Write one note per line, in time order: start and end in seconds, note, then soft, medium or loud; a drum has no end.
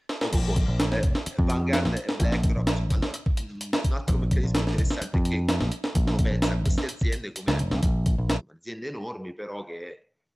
0.09 snare medium
0.21 snare medium
0.33 0.64 A#1 loud
0.33 kick loud
0.33 closed hi-hat medium
0.33 crash medium
0.56 kick medium
0.56 closed hi-hat medium
0.68 1.03 A#1 medium
0.80 snare loud
0.80 closed hi-hat medium
0.92 snare soft
1.03 1.13 F1 medium
1.03 kick loud
1.03 closed hi-hat medium
1.15 snare soft
1.26 muted picked electric bass stroke soft
1.26 closed hi-hat medium
1.38 1.87 F2 medium
1.38 kick loud
1.50 closed hi-hat medium
1.73 snare loud
1.73 closed hi-hat medium
1.85 1.94 A#1 medium
1.85 snare medium
1.97 closed hi-hat medium
2.09 snare medium
2.20 2.51 A#1 loud
2.20 kick loud
2.20 closed hi-hat medium
2.32 snare soft
2.43 kick medium
2.43 closed hi-hat medium
2.56 2.90 A#1 medium
2.67 snare loud
2.67 closed hi-hat medium
2.90 3.00 F1 medium
2.90 kick medium
2.90 closed hi-hat medium
3.02 snare medium
3.14 closed hi-hat medium
3.26 kick medium
3.37 closed hi-hat medium
3.61 closed hi-hat loud
3.73 snare loud
3.84 kick loud
3.84 closed hi-hat medium
4.08 4.39 A#1 loud
4.08 kick loud
4.08 closed hi-hat medium
4.31 kick loud
4.31 closed hi-hat medium
4.44 4.78 A#1 medium
4.55 snare loud
4.55 closed hi-hat medium
4.67 snare soft
4.78 4.88 F1 medium
4.78 kick medium
4.78 closed hi-hat medium
4.91 snare soft
5.01 muted picked electric bass stroke soft
5.01 closed hi-hat medium
5.14 5.62 F2 medium
5.14 kick loud
5.25 closed hi-hat medium
5.48 snare loud
5.48 closed hi-hat medium
5.60 5.69 A#1 medium
5.60 snare medium
5.72 closed hi-hat medium
5.84 snare soft
5.95 6.27 A#1 loud
5.95 kick loud
5.95 closed hi-hat medium
6.08 snare soft
6.19 kick loud
6.19 closed hi-hat medium
6.31 6.66 A#1 medium
6.42 snare loud
6.42 closed hi-hat medium
6.66 6.75 F1 medium
6.66 kick loud
6.66 closed hi-hat medium
6.78 snare medium
6.89 closed hi-hat medium
7.01 kick medium
7.12 closed hi-hat medium
7.36 closed hi-hat medium
7.48 7.61 C#2 loud
7.48 snare loud
7.59 7.73 F1 medium
7.59 closed hi-hat medium
7.71 7.80 C#2 medium
7.71 snare soft
7.83 8.14 A#1 loud
7.83 kick loud
7.83 closed hi-hat medium
8.06 kick loud
8.06 closed hi-hat medium
8.18 8.42 A#1 medium
8.30 snare loud
8.30 closed hi-hat medium